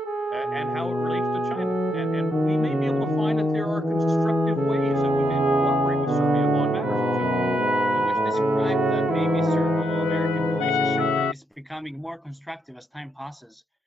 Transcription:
<<
  \new Staff \with { instrumentName = "Trumpet" } { \time 3/4 \key a \major \tempo 4 = 80 r2. | r2. | r2. | r2. |
r8 b'4. fis''8 e''8 | }
  \new Staff \with { instrumentName = "Flugelhorn" } { \time 3/4 \key a \major gis'4 gis'4 a'4 | fis'4. r8 gis'4 | a'8 gis'4. fis'4 | b'2 a'8 fis'8 |
e'8 dis'8 e'8 r8 fis'4 | }
  \new Staff \with { instrumentName = "Trombone" } { \clef bass \time 3/4 \key a \major r8 b,4. fis8 e8 | dis8 cis8 dis8. e16 e4 | cis4 cis4 d4 | b,4.~ b,16 r16 cis4 |
e4 e4 cis4 | }
  \new Staff \with { instrumentName = "Euphonium" } { \clef bass \time 3/4 \key a \major r2. | r2. | r8 e,4. b,8 a,8 | gis,8 fis,8 gis,8. a,16 a,4 |
gis,4 gis,4 a,4 | }
>>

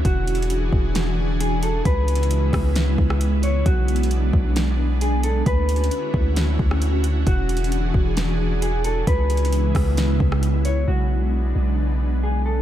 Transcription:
<<
  \new Staff \with { instrumentName = "Clean electric guitar" } { \time 4/4 \key b \dorian \tempo 4 = 133 fis'2 r4 gis'8 a'8 | b'2.~ b'8 cis''8 | fis'2 r4 gis'8 a'8 | b'2 r2 |
fis'2 r4 gis'8 a'8 | b'2.~ b'8 cis''8 | fis'2 r4 gis'8 a'8 | }
  \new Staff \with { instrumentName = "Ambient pad" } { \time 4/4 \key b \dorian << { <e d' gis'>1 | <cis gis e'>1 | <gis d'>1 | <d cis' fis'>1 |
<e d' gis'>1 | <cis gis e'>1 | <gis d'>1 | } \\ { fis'1 | b1~ | b1 | e'1 |
r1 | b1 | b1 | } >> }
  \new Staff \with { instrumentName = "808-style bass" } { \clef bass \time 4/4 \key b \dorian e,,4. e,,2~ e,,8 | cis,4. cis,4 cis,4. | b,,4. b,,2~ b,,8 | d,4 r8 d,4 d,4. |
e,,4. e,,2~ e,,8 | cis,4. cis,4 cis,4. | b,,4. b,,2~ b,,8 | }
  \new DrumStaff \with { instrumentName = "Drums" } \drummode { \time 4/4 \tuplet 3/2 { <hh bd>16 r16 r16 hh16 hh16 hh16 } hh8 bd8 <hh sn>4 hh8 hh8 | \tuplet 3/2 { <hh bd>16 r16 r16 hh16 hh16 hh16 } hh8 <hho bd ss>8 <hh sn>8 bd16 ss16 hh8 hh8 | \tuplet 3/2 { <hh bd>16 r16 r16 hh16 hh16 hh16 } hh8 bd8 <hh sn>4 hh8 hh8 | \tuplet 3/2 { <hh bd>16 r16 r16 hh16 hh16 hh16 } hh8 bd8 <hh sn>8 bd16 ss16 hh8 hh8 |
\tuplet 3/2 { <hh bd>16 r16 r16 hh16 hh16 hh16 } hh8 bd8 <hh sn>4 hh8 hh8 | \tuplet 3/2 { <hh bd>16 r16 r16 hh16 hh16 hh16 } hh8 <hho bd ss>8 <hh sn>8 bd16 ss16 hh8 hh8 | r4 r4 r4 r4 | }
>>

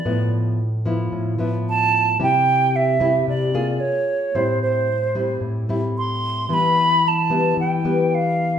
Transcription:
<<
  \new Staff \with { instrumentName = "Flute" } { \time 4/4 \key a \minor \tempo 4 = 112 d''8 r2 r8 a''4 | g''4 e''4 d''4 des''4 | c''8 c''4. r4 c'''4 | b''4 a''4 g''4 f''4 | }
  \new Staff \with { instrumentName = "Nylon-string guitar" } { \time 4/4 \key a \minor << { <f b e'>4 r8 <f b e'>4 <f b e'>4. | <g c' e' g'>4. <g c' e' g'>4 <bes f' gis'>4. | <g c' e'>4 r8 <g c' e'>4 <g c' e'>4. | <g b e'>4 r8 <g b e'>4 <g b>4. | } \\ { a,2 a,2 | c2 c4 r4 | a,2 a,2 | e2 e2 | } >> }
>>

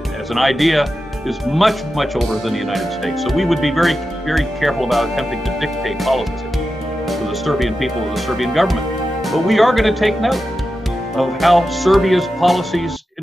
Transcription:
<<
  \new Staff \with { instrumentName = "Soft synth lead" } { \time 4/4 \key bes \major \tempo 4 = 111 r2 r8 d''4 ees''8 | f''4. g''8 a''4 f''4 | d''4 r2. | r8 ees''8 d''4 ees''4. f''8 |
g''4 bes''4 g''4 bes''8. r16 | g''8 a''4. bes''4. a''8 | }
  \new Staff \with { instrumentName = "Flute section" } { \time 4/4 \key bes \major <a' g'' d'''>1 | <a' c'' d''>1 | <g' f'' g'' a''>1 | <c' bes' c'' g''>1~ |
<c' bes' c'' g''>1 | <f' c'' d''>1 | }
  \new Staff \with { instrumentName = "Clean electric guitar" } { \time 4/4 \key bes \major <ees g'>8 a8 d'8 g'8 a8 d'8 a8 d'8 | f8 c'8 d'8 c'8 d'8 c'8 a'8 c'8 | f8 bes8 d'8 bes8 d'8 bes8 a'8 bes8 | ees8 bes8 d'8 bes4 bes8 g'8 bes8 |
ees8 bes8 d'8 bes8 d'8 bes8 g'8 bes8 | f8 c'8 d'8 c'8 d'8 c'8 a'8 c'8 | }
  \new Staff \with { instrumentName = "Analog synth bass" } { \clef bass \time 4/4 \key bes \major f,,4 f,,4 f,,4. a,,8 | bes,,4 bes,,4 bes,,4. f,,8 | g,,4 g,,4 g,,4. bes,,8 | c,4 c,4 c,4. bes,,8 |
c,4 c,4 c,4. a,,8 | bes,,4 bes,,4 bes,,4. f,,8 | }
  \new DrumStaff \with { instrumentName = "Drums" } \drummode { \time 4/4 <hh bd>8 hh8 <hh sn>8 <hh bd>8 <hh bd>8 <hh bd>8 <hh sn>8 hh8 | <cymc bd>8 cymr8 <cymr sn tamb>8 cymr8 <bd cymr>8 cymr8 <cymr sn tamb>8 cymr8 | <bd cymr>8 cymr8 <cymr sn tamb>8 cymr8 <bd cymr>8 cymr8 <cymr sn tamb>8 <bd cymr>8 | <bd cymr>8 cymr8 <cymr sn tamb>8 cymr8 <bd cymr>8 cymr8 <cymr sn tamb>8 cymr8 |
<bd cymr>8 cymr8 <cymr sn tamb>8 cymr8 <bd cymr>8 cymr8 <cymr sn tamb>8 <bd cymr>8 | <bd cymr>8 cymr8 <cymr sn tamb>8 cymr8 <bd cymr>8 cymr8 <cymr sn tamb>8 cymr8 | }
>>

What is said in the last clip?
as an idea, is much, much older than the United States. So we would be very, very careful about attempting to dictate policy to the Serbian people or the Serbian government. But we are going to take note of how Serbia's policies